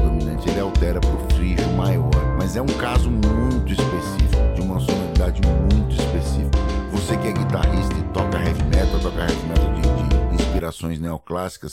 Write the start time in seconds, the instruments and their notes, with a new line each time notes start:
Already playing: analog synth bass G1, analog synth pad G3 D4 E4 F4 A4 B4, grand piano A3 E4 F4 B4
0.20 closed hi-hat
0.34 analog synth bass A1
0.47 grand piano A3 E4 F4 B4, snare, closed hi-hat
0.75 analog synth bass G1, kick, closed hi-hat
1.02 analog synth bass B1, grand piano A3 E4 F4 B4, kick, closed hi-hat
1.30 analog synth bass A1, kick, closed hi-hat
1.57 analog synth bass B1, grand piano A3 E4 F4 A4, snare, closed hi-hat
1.85 analog synth bass B1, closed hi-hat
2.12 analog synth bass C2, analog synth pad C3 A3, grand piano A3 D4 E4 C5, kick, closed hi-hat
2.40 closed hi-hat
2.54 analog synth bass D2
2.68 grand piano A3 D4 E4 C5, snare, closed hi-hat
2.95 analog synth bass E2, kick, closed hi-hat
3.23 analog synth bass E2, grand piano A3 D4 E4 C5, kick, closed hi-hat
3.50 analog synth bass C2, closed hi-hat
3.78 analog synth bass C3, grand piano A3 D4 E4 C5, snare, closed hi-hat
4.05 analog synth bass G2, closed hi-hat
4.19 analog synth bass G#1, kick
4.33 analog synth bass A1, grand piano A3 C#4 G4 B4, analog synth pad C#4 G4, kick, closed hi-hat
4.61 closed hi-hat
4.74 analog synth bass C2
4.88 grand piano A3 C#4 G4 B4, snare, closed hi-hat
5.15 analog synth bass A1, kick, closed hi-hat
5.43 analog synth bass C#2, grand piano A3 C#4 G4 B4, kick, closed hi-hat
5.71 analog synth bass C2, kick, closed hi-hat
5.98 analog synth bass C#2, grand piano A3 C#4 G4 B4, snare, closed hi-hat
6.25 analog synth bass C#2, closed hi-hat
6.53 analog synth bass D2, analog synth pad D3 C4 E4 F4, grand piano G3 E4 F4 C5, kick, snare
6.68 snare
6.94 analog synth bass F2, snare
7.08 grand piano G3 E4 F4 C5, high tom
7.36 analog synth bass G2, high tom
7.50 mid tom
7.63 analog synth bass G2, grand piano G3 E4 F4 C5, kick
7.77 mid tom
7.91 analog synth bass D2, mid tom
8.18 analog synth bass D3, grand piano G3 E4 F4 C5, mid tom
8.32 floor tom
8.46 analog synth bass A2, floor tom
8.60 analog synth bass F#1, floor tom
8.73 analog synth bass G1, analog synth pad F3 G3 D4 A4 B4 E5, grand piano A3 E4 F4 B4, kick, crash
9.01 closed hi-hat
9.14 analog synth bass A1
9.28 snare, closed hi-hat
9.55 analog synth bass G1, grand piano A3 E4 F4 B4, kick, closed hi-hat
9.83 analog synth bass B1, grand piano A3 E4 F4 B4, kick, closed hi-hat
10.11 analog synth bass A1, grand piano A3 E4 F4 B4, kick, closed hi-hat
10.38 analog synth bass B1, grand piano F4 D5, snare, closed hi-hat
10.52 grand piano A4 F5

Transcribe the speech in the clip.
dominante, ele altera para o frígio maior. Mas é um caso muito específico, de uma sonoridade muito específica. Você que é guitarrista e toca heavy metal, toca heavy metal de, de inspirações neoclássicas,